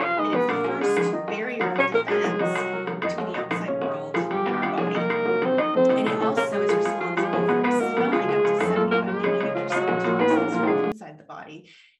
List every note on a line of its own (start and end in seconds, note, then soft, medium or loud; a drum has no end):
0.00 0.43 F1 medium
0.00 0.11 F3 medium
0.00 0.11 F4 medium
0.00 0.20 F4 medium
0.00 0.11 F5 medium
0.00 0.21 F5 loud
0.00 high bongo medium
0.00 high timbale medium
0.00 claves medium
0.16 0.43 G#3 medium
0.16 0.36 D#4 medium
0.16 0.43 G#4 medium
0.16 0.43 B4 medium
0.16 0.37 D#5 medium
0.16 high bongo soft
0.16 high conga soft
0.32 0.52 B3 medium
0.32 0.51 B4 medium
0.32 high bongo medium
0.32 high conga medium
0.32 high timbale medium
0.48 0.78 A#1 medium
0.48 0.61 D3 medium
0.48 0.81 A#3 medium
0.48 0.62 D4 medium
0.48 0.81 A#4 medium
0.48 0.62 D5 medium
0.48 high bongo soft
0.48 high conga soft
0.48 high timbale medium
0.48 claves medium
0.64 0.78 F#3 medium
0.64 0.78 F#4 medium
0.64 0.78 G#4 medium
0.64 high bongo medium
0.64 high conga soft
0.80 0.95 C#2 medium
0.80 1.07 D3 medium
0.80 1.11 G#3 medium
0.80 1.07 D4 medium
0.80 1.11 G#4 medium
0.80 1.07 D5 medium
0.80 high bongo soft
0.80 high conga soft
0.80 high timbale medium
0.96 1.70 D#2 medium
0.96 high bongo medium
0.96 low bongo medium
0.96 high conga medium
0.96 high timbale medium
0.96 claves medium
1.13 1.25 D#3 medium
1.13 1.26 D#4 medium
1.13 1.26 D#5 medium
1.13 high conga soft
1.28 1.54 D#3 medium
1.28 1.55 D#4 medium
1.28 1.55 D#5 medium
1.28 high bongo medium
1.28 high conga soft
1.45 high conga soft
1.60 1.86 F#3 medium
1.60 1.87 F#4 medium
1.60 1.87 A#4 medium
1.60 high bongo medium
1.60 high conga medium
1.60 high timbale medium
1.60 claves medium
1.76 2.20 A#1 medium
1.76 1.85 C#4 medium
1.76 high timbale medium
1.80 1.86 C#5 loud
1.92 2.05 D#3 medium
1.92 2.00 A#3 medium
1.92 2.05 D#4 medium
1.92 2.01 A#4 medium
1.92 2.06 D#5 medium
1.92 high bongo medium
1.92 high conga soft
2.08 2.34 F#3 medium
2.08 2.43 G#3 medium
2.08 2.34 F#4 medium
2.08 2.43 G#4 loud
2.08 2.35 A#4 medium
2.08 high timbale medium
2.08 claves medium
2.24 2.98 C2 medium
2.24 high bongo medium
2.24 low bongo medium
2.24 high conga medium
2.24 low timbale medium
2.39 2.66 D#3 medium
2.39 2.89 F#3 medium
2.39 2.66 D#4 medium
2.39 2.88 F#4 medium
2.39 2.66 D#5 medium
2.39 high conga medium
2.39 high timbale medium
2.55 high bongo medium
2.55 high conga soft
2.55 high timbale medium
2.55 claves medium
2.72 2.99 F#3 medium
2.72 2.98 F#4 medium
2.72 2.99 A#4 medium
2.72 high bongo soft
2.72 high conga soft
2.87 high bongo medium
2.87 high conga medium
2.87 high timbale medium
3.02 3.33 F2 medium
3.02 3.16 D#3 medium
3.02 3.17 D#4 medium
3.02 3.17 D#5 medium
3.02 high bongo soft
3.02 high conga soft
3.02 high timbale medium
3.02 claves medium
3.18 3.32 A3 medium
3.18 3.33 A4 medium
3.18 3.33 C#5 medium
3.18 high bongo medium
3.18 high conga soft
3.34 3.50 B1 medium
3.34 3.62 D#3 medium
3.34 3.61 D#4 medium
3.34 3.62 D#5 medium
3.34 high bongo soft
3.34 high conga soft
3.34 high timbale medium
3.51 4.25 A#1 medium
3.51 high bongo medium
3.51 low bongo medium
3.51 high conga medium
3.51 high timbale medium
3.51 claves medium
3.67 3.80 C#3 medium
3.67 3.81 C#4 medium
3.67 3.81 C#5 medium
3.67 high conga soft
3.82 4.09 C#3 medium
3.82 4.09 C#4 medium
3.82 4.09 C#5 medium
3.82 high bongo medium
3.82 high conga soft
4.00 high conga soft
4.14 4.41 F3 medium
4.14 4.41 F4 medium
4.14 4.41 G#4 medium
4.14 high bongo medium
4.14 high conga medium
4.14 high timbale medium
4.14 claves medium
4.31 4.75 G1 medium
4.31 4.81 G3 medium
4.31 4.82 G4 medium
4.31 high timbale medium
4.46 4.60 B2 medium
4.46 4.59 B3 medium
4.46 4.60 B4 medium
4.46 high bongo medium
4.46 high conga soft
4.62 4.89 D3 medium
4.62 4.89 D4 medium
4.62 4.89 F4 medium
4.62 high conga soft
4.62 high timbale medium
4.62 claves medium
4.78 5.52 C2 medium
4.78 4.98 G#3 medium
4.78 4.98 G#4 medium
4.78 high bongo medium
4.78 low bongo medium
4.78 high conga medium
4.78 low timbale medium
4.94 5.21 D#3 medium
4.94 5.45 A#3 medium
4.94 5.21 D#4 medium
4.94 5.46 A#4 loud
4.94 5.21 D#5 medium
4.94 high conga medium
4.94 high timbale medium
5.10 high bongo medium
5.10 high timbale medium
5.10 claves medium
5.25 5.52 F#3 medium
5.25 5.52 F#4 medium
5.25 5.53 A#4 medium
5.25 high bongo medium
5.25 high conga soft
5.41 5.62 C4 medium
5.41 5.61 C5 loud
5.41 high bongo loud
5.41 high conga medium
5.41 high timbale medium
5.57 5.87 F2 medium
5.57 5.71 D#3 medium
5.57 5.71 D#4 medium
5.57 5.75 D#4 medium
5.57 5.71 D#5 medium
5.57 5.75 D#5 medium
5.57 high conga soft
5.57 high timbale medium
5.57 claves medium
5.74 5.87 A3 medium
5.74 6.05 C4 medium
5.74 5.87 A4 medium
5.74 5.88 C5 medium
5.74 6.05 C5 loud
5.74 low bongo medium
5.74 high conga medium
5.89 6.04 C2 medium
5.89 6.16 D#3 medium
5.89 6.16 D#4 medium
5.89 6.16 D#5 medium
5.89 low bongo medium
5.89 low conga medium
5.89 high timbale medium
6.04 6.79 A#1 medium
6.04 6.21 A3 medium
6.04 6.20 A4 medium
6.04 low bongo medium
6.04 low conga medium
6.04 high timbale medium
6.04 low timbale medium
6.04 claves medium
6.21 6.35 C#3 medium
6.21 6.29 A3 medium
6.21 6.35 C#4 medium
6.21 6.28 A4 medium
6.21 6.35 C#5 medium
6.21 low bongo medium
6.21 low conga medium
6.36 6.64 C#3 medium
6.36 6.44 A#3 medium
6.36 6.64 C#4 medium
6.36 6.45 A#4 medium
6.36 6.64 C#5 medium
6.36 high bongo medium
6.36 high conga soft
6.52 6.97 G#3 medium
6.52 6.97 G#4 medium
6.52 high conga soft
6.69 6.82 F3 medium
6.69 6.83 F4 medium
6.69 6.83 G#4 medium
6.69 high bongo medium
6.69 high conga medium
6.69 high timbale medium
6.69 claves medium
6.85 7.30 F2 medium
6.85 7.11 F3 medium
6.85 7.11 F4 medium
6.85 7.11 G#4 medium
6.85 high timbale medium
7.00 7.15 F3 medium
7.00 7.16 F4 medium
7.00 high bongo medium
7.00 high conga soft
7.16 7.43 F3 medium
7.16 7.61 G#3 medium
7.16 7.43 F4 medium
7.16 7.61 G#4 medium
7.16 7.43 G#4 medium
7.16 high timbale medium
7.16 claves medium
7.33 8.07 G#2 medium
7.33 high bongo medium
7.33 low bongo medium
7.33 high conga medium
7.33 low timbale medium
7.48 7.75 B2 medium
7.48 7.75 B3 medium
7.48 7.75 B4 medium
7.48 high conga medium
7.48 high timbale medium
7.63 7.82 B3 medium
7.63 7.81 B4 medium
7.63 high bongo medium
7.63 high timbale medium
7.63 claves medium
7.79 7.94 D#3 medium
7.79 8.13 A#3 medium
7.79 7.94 D#4 medium
7.79 7.94 F#4 medium
7.79 8.14 A#4 loud
7.79 high bongo soft
7.96 8.10 B2 medium
7.96 8.10 B3 medium
7.96 8.10 B4 medium
7.96 high bongo medium
7.96 high conga medium
7.96 high timbale medium
8.12 8.57 C#2 medium
8.12 8.38 F3 medium
8.12 8.61 G#3 medium
8.12 8.39 F4 medium
8.12 8.61 G#4 medium
8.12 8.39 G#4 medium
8.12 high bongo soft
8.12 high conga soft
8.12 low conga medium
8.12 high timbale medium
8.12 claves medium
8.29 high bongo medium
8.29 high conga soft
8.29 low conga medium
8.44 8.70 F3 medium
8.44 8.71 F4 medium
8.44 8.71 G#4 medium
8.44 high bongo soft
8.44 high conga soft
8.44 high timbale medium
8.59 9.35 F#2 loud
8.59 8.75 A3 medium
8.59 8.75 A4 medium
8.59 high bongo medium
8.59 low bongo medium
8.59 high conga medium
8.59 high timbale medium
8.59 low timbale medium
8.59 claves medium
8.75 8.89 A#2 medium
8.75 8.83 A3 medium
8.75 8.89 A#3 medium
8.75 8.83 A4 loud
8.75 8.90 A#4 medium
8.91 9.19 A#2 medium
8.91 8.99 A#3 medium
8.91 9.19 A#3 medium
8.91 8.99 A#4 loud
8.91 9.19 A#4 medium
8.91 high bongo medium
9.06 9.52 G#3 medium
9.06 9.52 G#4 medium
9.06 high conga soft
9.24 9.38 C#3 medium
9.24 9.38 C#4 medium
9.24 9.38 D#4 medium
9.24 high bongo medium
9.24 high conga medium
9.24 high timbale medium
9.24 claves medium
9.40 9.85 C#2 medium
9.40 9.68 C#3 medium
9.40 9.68 C#4 medium
9.40 9.68 D#4 medium
9.40 high timbale medium
9.54 9.69 F3 medium
9.54 9.69 F4 medium
9.54 high bongo medium
9.54 high conga soft
9.70 10.20 F#3 medium
9.70 10.21 F#4 loud
9.70 high conga soft
9.70 high timbale medium
9.70 claves medium
9.74 9.99 C#3 medium
9.74 10.00 C#4 medium
9.74 10.00 D#4 medium
9.88 10.62 A#1 loud
9.88 high bongo medium
9.88 low bongo medium
9.88 high conga medium
9.88 low timbale medium
10.04 10.30 A#2 medium
10.04 10.31 A#3 medium
10.04 10.31 A#4 medium
10.04 high conga medium
10.04 high timbale medium
10.19 10.36 B3 medium
10.19 10.37 B4 loud
10.19 high bongo medium
10.19 high timbale medium
10.19 claves medium
10.31 high timbale loud
10.35 10.49 D3 medium
10.35 10.69 A#3 medium
10.35 10.50 D4 medium
10.35 10.50 F4 medium
10.35 10.69 A#4 medium
10.35 high bongo soft
10.35 high conga soft
10.42 low timbale medium
10.52 10.66 A#2 medium
10.52 10.66 A#3 medium
10.52 10.66 A#4 medium
10.52 high bongo medium
10.52 high conga medium
10.63 high timbale medium
10.67 10.92 F2 medium
10.67 10.92 D3 medium
10.67 10.92 G#3 medium
10.67 10.92 D4 medium
10.67 10.92 F4 medium
10.67 10.92 G#4 loud
10.67 high bongo soft
10.67 high conga soft
10.67 low conga medium
10.67 claves medium
10.84 high bongo medium
10.84 high conga soft